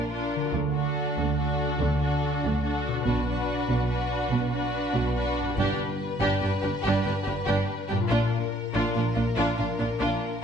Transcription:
0.00 0.44 A#1 soft
0.00 0.44 A#2 soft
0.00 0.47 A#2 soft
0.00 0.10 D4 soft
0.00 0.39 D4 soft
0.00 0.10 F4 soft
0.00 0.51 F4 soft
0.00 0.11 A#4 soft
0.00 0.54 A#4 soft
0.11 0.54 D4 soft
0.11 0.53 F4 soft
0.11 0.53 A#4 soft
0.36 2.99 D3 soft
0.41 2.91 D4 soft
0.45 2.95 F#4 soft
0.49 3.06 A4 soft
0.54 1.07 D2 soft
0.54 1.07 D3 soft
0.74 1.38 D4 soft
0.74 1.37 F#4 soft
0.74 1.37 A4 soft
1.17 1.71 D2 soft
1.17 1.70 D3 soft
1.39 2.01 D4 soft
1.39 2.00 F#4 soft
1.39 2.00 A4 soft
1.80 2.34 D2 soft
1.80 2.33 D3 soft
2.01 2.63 D4 soft
2.01 2.61 F#4 soft
2.01 2.61 A4 soft
2.44 2.97 D2 soft
2.44 2.96 D3 soft
2.62 3.06 D4 soft
2.62 3.03 F#4 soft
2.62 3.05 A4 soft
2.88 5.51 B2 soft
2.92 5.43 D4 soft
2.97 5.55 F#4 soft
3.01 3.25 F#4 soft
3.01 5.53 B4 soft
3.06 3.59 B1 soft
3.06 3.59 B2 soft
3.06 3.26 D4 soft
3.06 3.23 B4 soft
3.25 3.89 D4 soft
3.25 3.88 F#4 soft
3.25 3.88 B4 soft
3.69 4.22 B1 soft
3.69 4.22 B2 soft
3.89 4.51 D4 soft
3.89 4.51 F#4 soft
3.89 4.51 B4 soft
4.31 4.84 B1 medium
4.31 4.85 B2 soft
4.52 5.15 D4 soft
4.52 5.14 F#4 soft
4.52 5.14 B4 soft
4.95 5.48 B1 soft
4.95 5.48 B2 medium
5.15 5.57 D4 soft
5.15 5.57 F#4 soft
5.15 5.56 B4 soft
5.40 8.03 G2 soft
5.45 7.95 D4 soft
5.49 8.08 G4 soft
5.54 5.65 G1 soft
5.54 6.17 G2 soft
5.54 5.66 G2 medium
5.54 8.10 B4 soft
5.54 8.06 B4 soft
5.58 5.78 D4 medium
5.58 5.78 G4 soft
6.20 6.29 G1 medium
6.20 6.28 G2 medium
6.20 6.41 D4 soft
6.20 6.40 G4 medium
6.41 6.50 G1 soft
6.41 6.49 G2 soft
6.41 6.51 D4 soft
6.41 6.49 G4 soft
6.62 6.72 G1 soft
6.62 6.71 G2 soft
6.62 6.72 D4 soft
6.62 6.70 G4 soft
6.82 6.93 G1 medium
6.82 6.92 G2 medium
6.82 7.05 D4 soft
6.82 7.02 G4 soft
7.04 7.14 G1 soft
7.04 7.14 G2 soft
7.04 7.14 D4 soft
7.04 7.12 G4 soft
7.23 7.34 G1 soft
7.23 7.34 G2 soft
7.23 7.35 D4 soft
7.23 7.31 G4 soft
7.46 7.56 G1 medium
7.46 7.56 G2 medium
7.46 7.67 D4 soft
7.46 7.66 G4 soft
7.89 7.98 G1 soft
7.89 7.98 G2 soft
7.89 10.44 A#2 soft
7.89 7.98 D4 soft
7.89 7.97 G4 soft
7.96 10.44 D4 soft
8.01 10.44 F4 soft
8.06 8.29 F4 soft
8.06 10.44 A#4 soft
8.10 8.18 A#1 medium
8.10 8.19 A#2 medium
8.10 8.30 D4 medium
8.10 10.44 A#4 soft
8.73 8.82 A#1 medium
8.73 8.82 A#2 medium
8.73 8.93 D4 medium
8.73 8.94 F4 soft
8.95 9.05 A#1 soft
8.95 9.03 A#2 soft
8.95 9.04 D4 soft
8.95 9.03 F4 soft
9.16 9.25 A#1 soft
9.16 9.24 A#2 soft
9.16 9.24 D4 soft
9.16 9.24 F4 soft
9.37 9.46 A#1 soft
9.37 9.45 A#2 medium
9.37 9.57 D4 medium
9.37 9.57 F4 medium
9.58 9.68 A#1 soft
9.58 9.66 A#2 soft
9.58 9.66 D4 soft
9.58 9.66 F4 soft
9.79 9.89 A#1 soft
9.79 9.87 A#2 soft
9.79 9.88 D4 soft
9.79 9.88 F4 soft
10.00 10.10 A#1 soft
10.00 10.08 A#2 medium
10.00 10.20 D4 soft
10.00 10.21 F4 soft

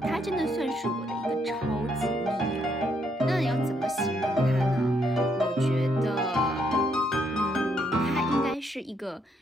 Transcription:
0.02 0.36 D#2 medium
0.02 0.26 G3 soft
0.02 0.28 D#5 medium
0.02 0.29 G5 medium
0.32 0.65 F5 medium
0.32 0.67 G#5 medium
0.43 0.65 A#3 soft
0.43 0.65 D#4 medium
0.43 0.65 A#4 medium
0.68 0.82 G5 medium
0.68 0.83 A#5 medium
0.84 1.17 A#2 medium
0.84 1.05 G#5 medium
0.84 1.06 C6 medium
1.08 1.22 G5 medium
1.08 1.23 A#5 medium
1.23 1.46 A#3 soft
1.23 1.46 D#4 soft
1.23 1.46 A#4 soft
1.23 1.45 D#5 medium
1.23 1.46 G5 medium
1.47 1.86 F5 medium
1.47 1.89 A#5 medium
1.61 1.95 D2 medium
1.89 2.00 F5 medium
1.89 2.01 G#5 medium
2.01 2.23 A#3 medium
2.01 2.23 F4 medium
2.01 2.24 G#4 medium
2.01 2.24 D5 medium
2.01 2.24 F5 loud
2.26 2.41 D#5 medium
2.26 2.41 G5 medium
2.40 2.73 D#2 medium
2.40 2.63 G3 soft
2.40 2.62 F5 medium
2.40 2.63 G#5 medium
2.64 2.79 D5 medium
2.64 2.80 F5 loud
2.81 3.02 A#3 soft
2.81 3.02 D#4 soft
2.81 3.03 G4 soft
2.81 3.03 D#5 medium
2.81 3.04 G5 medium
3.03 3.18 D5 medium
3.03 3.19 F5 medium
3.20 3.53 C3 medium
3.20 3.43 D#4 soft
3.20 3.44 C5 medium
3.20 3.46 D#5 loud
3.45 3.79 D5 medium
3.45 3.82 F5 medium
3.58 3.80 C4 medium
3.58 3.80 D#4 medium
3.58 3.81 G4 medium
3.82 3.98 D#5 medium
3.82 3.98 G5 loud
3.98 4.32 G2 medium
3.98 4.21 F5 medium
3.98 4.21 G#5 loud
4.22 4.35 D#5 medium
4.22 4.38 G5 loud
4.37 4.69 C2 medium
4.37 4.69 C3 medium
4.37 4.60 C5 medium
4.37 4.60 D#5 loud
4.60 5.01 D5 medium
4.60 5.03 G5 medium
4.77 5.11 B2 medium
5.02 5.15 D5 medium
5.02 5.16 F5 medium
5.16 5.38 D4 medium
5.16 5.38 F4 medium
5.16 5.39 G4 medium
5.16 5.39 B4 medium
5.16 5.40 D5 loud
5.40 6.15 C5 medium
5.40 6.19 D#5 loud
5.57 5.90 C3 medium
5.57 5.80 D#4 medium
5.96 6.18 A#3 medium
5.96 6.18 D#4 medium
5.96 6.18 G4 medium
6.17 6.34 F5 medium
6.17 6.34 G#5 loud
6.34 6.69 D#2 medium
6.34 6.57 G5 medium
6.34 6.58 C6 loud
6.57 6.72 G5 medium
6.57 6.74 A#5 medium
6.71 6.95 C4 medium
6.71 6.95 D#4 medium
6.71 6.95 G4 medium
6.71 6.96 G5 medium
6.71 6.94 C6 loud
6.93 7.11 C6 loud
6.93 7.11 D#6 loud
7.12 7.46 D#2 medium
7.12 7.35 D#6 loud
7.12 7.36 G6 loud
7.36 7.53 C6 medium
7.36 7.53 D#6 loud
7.55 7.77 C4 medium
7.55 7.76 D#4 medium
7.55 7.77 G4 medium
7.55 7.77 D#6 medium
7.55 7.78 G6 loud
7.77 7.93 D6 medium
7.77 7.93 F6 loud
7.92 8.26 E2 loud
7.92 8.16 G3 medium
7.92 8.15 C#6 medium
7.92 8.16 E6 loud
8.15 8.31 A5 medium
8.15 8.32 C6 loud
8.31 8.54 A#3 medium
8.31 8.54 C#4 medium
8.31 8.54 G4 medium
8.31 8.54 A#5 medium
8.31 8.54 C#6 loud

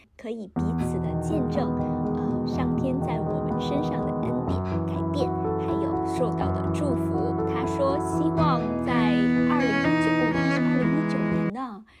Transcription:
0.56 2.51 E2 soft
0.81 2.27 B2 soft
1.06 1.78 D#3 soft
1.30 2.02 G#3 soft
1.55 3.46 B3 soft
1.79 3.00 D#3 soft
2.04 3.25 G#3 soft
2.28 2.76 B2 soft
2.53 4.43 E2 soft
2.77 4.22 B2 soft
3.02 3.73 D#3 soft
3.26 3.97 G#3 soft
3.51 4.44 B3 soft
3.75 4.45 D#3 soft
3.98 4.46 G#3 soft
4.23 4.46 B2 soft
4.47 6.40 F#2 soft
4.72 6.16 E3 soft
4.96 5.67 E4 soft
5.20 5.91 F#4 soft
5.44 7.35 A4 soft
5.68 6.88 E4 soft
5.93 7.13 F#4 soft
6.17 6.64 E3 soft
6.41 8.34 F#2 soft
6.65 8.11 E3 soft
6.89 7.62 E4 soft
7.14 7.86 F#4 soft
7.39 8.35 A4 soft
7.63 8.35 E4 soft
7.88 8.36 F#4 soft
8.13 8.36 E3 soft
8.37 10.34 E2 medium
8.37 10.34 B2 medium
8.37 8.86 E3 medium
8.37 10.33 E3 medium
8.37 10.34 B3 medium
8.37 10.34 D#4 medium
8.37 10.34 G#4 medium
8.87 9.35 E3 soft
8.87 9.61 B3 medium
9.36 9.84 E3 soft
9.59 9.86 C#4 medium
9.84 10.33 E3 soft
9.84 10.33 D#4 medium
10.33 10.83 E3 soft
10.33 10.81 E3 soft
10.33 10.83 B3 soft
10.33 10.58 C#4 medium
10.33 10.82 D#4 soft
10.33 10.82 G#4 soft
10.56 10.83 B3 medium
10.81 11.30 E3 soft
10.81 11.50 E3 soft
10.81 11.50 G#3 medium
10.81 11.50 B3 soft
10.81 11.50 D#4 soft
10.81 11.50 G#4 soft
11.31 11.50 E3 soft

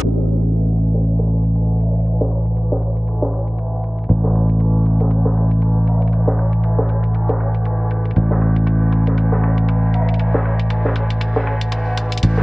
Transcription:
0.03 4.07 A1 medium
0.03 ride medium
0.03 crash medium
0.17 snare soft
0.28 ride medium
0.43 closed hi-hat medium
0.54 closed hi-hat medium
0.54 ride medium
0.78 closed hi-hat soft
0.78 ride medium
0.94 snare soft
0.94 closed hi-hat soft
1.04 closed hi-hat medium
1.04 ride medium
1.19 snare soft
1.29 ride medium
1.44 closed hi-hat soft
1.55 closed hi-hat medium
1.55 ride medium
1.81 closed hi-hat soft
1.81 open hi-hat medium
1.95 closed hi-hat soft
2.01 closed hi-hat medium
2.06 closed hi-hat medium
2.06 ride medium
2.21 snare medium
2.31 ride medium
2.46 closed hi-hat soft
2.57 closed hi-hat medium
2.57 ride medium
2.72 snare soft
2.82 closed hi-hat soft
2.82 ride medium
2.97 closed hi-hat soft
2.97 ride soft
3.08 closed hi-hat medium
3.08 ride medium
3.22 snare soft
3.33 ride medium
3.48 closed hi-hat soft
3.58 closed hi-hat medium
3.58 ride medium
3.84 closed hi-hat soft
3.84 ride medium
3.99 closed hi-hat soft
4.04 closed hi-hat medium
4.09 8.14 A1 medium
4.09 closed hi-hat medium
4.09 ride medium
4.24 snare soft
4.35 ride medium
4.49 closed hi-hat soft
4.60 closed hi-hat medium
4.60 ride medium
4.86 closed hi-hat soft
4.86 ride medium
5.00 snare soft
5.00 closed hi-hat soft
5.10 closed hi-hat medium
5.10 ride medium
5.25 snare soft
5.37 ride medium
5.51 closed hi-hat soft
5.62 closed hi-hat medium
5.62 ride medium
5.87 closed hi-hat soft
5.87 open hi-hat medium
6.02 closed hi-hat soft
6.07 closed hi-hat medium
6.13 closed hi-hat medium
6.13 ride medium
6.27 snare medium
6.39 ride medium
6.53 closed hi-hat soft
6.64 closed hi-hat medium
6.64 ride medium
6.78 snare soft
6.89 closed hi-hat soft
6.89 ride medium
7.03 closed hi-hat soft
7.03 ride soft
7.15 closed hi-hat medium
7.15 ride medium
7.29 snare soft
7.29 closed hi-hat soft
7.40 ride medium
7.55 closed hi-hat soft
7.65 closed hi-hat medium
7.65 ride medium
7.91 closed hi-hat soft
7.91 ride medium
8.05 closed hi-hat soft
8.11 closed hi-hat medium
8.16 12.21 A1 medium
8.16 closed hi-hat medium
8.16 ride medium
8.31 snare soft
8.41 ride medium
8.56 closed hi-hat soft
8.66 closed hi-hat medium
8.66 ride medium
8.92 closed hi-hat soft
8.92 ride medium
9.07 snare soft
9.07 closed hi-hat soft
9.18 closed hi-hat medium
9.18 ride medium
9.32 snare soft
9.43 ride medium
9.58 closed hi-hat soft
9.68 closed hi-hat medium
9.68 ride medium
9.94 closed hi-hat soft
9.94 open hi-hat medium
10.09 closed hi-hat soft
10.14 closed hi-hat medium
10.19 closed hi-hat medium
10.19 ride medium
10.34 snare medium
10.45 ride medium
10.60 closed hi-hat soft
10.70 closed hi-hat medium
10.70 ride medium
10.85 snare soft
10.96 closed hi-hat soft
10.96 ride medium
11.10 closed hi-hat soft
11.10 ride soft
11.21 closed hi-hat medium
11.21 ride medium
11.36 snare soft
11.47 ride medium
11.61 closed hi-hat soft
11.72 closed hi-hat medium
11.72 ride medium
11.97 closed hi-hat soft
11.97 ride medium
12.12 closed hi-hat soft
12.18 closed hi-hat medium
12.23 12.43 A1 medium
12.23 closed hi-hat medium
12.23 ride medium
12.37 snare soft

